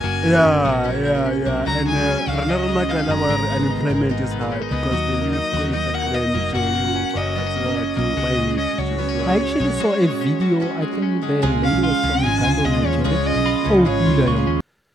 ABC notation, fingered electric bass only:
X:1
M:4/4
L:1/16
Q:1/4=148
K:C#mix
V:1 name="Fingered electric bass" clef=bass
F,,,4 F,,,2 A,,,8 B,,,2 | C,,4- C,, z C,,8 F,,,2 | G,,,4- G,,, z G,,,8 C,,2 | D,,4- D,, z D,,8 E,,,2 |
F,,,4- F,,, z F,,,8 B,,,2 | C,,4- C,, z C,,8 B,,,2 | z16 | C,,3 B,,,2 z C,,2 G,,,2 C,,2 C,,2 D,,2 |
C,,3 B,,,2 z C,,2 G,,,2 C,,2 C,,2 D,,2 |]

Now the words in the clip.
yeah, yeah, yeah. And uh, re Makala, our unemployment is high because the youth go Instagram, jo you, ba Joe, buy happy, jo So, I um, actually saw a video. I think the lady was from Uganda or Nigeria. yeah. Oh, pila young.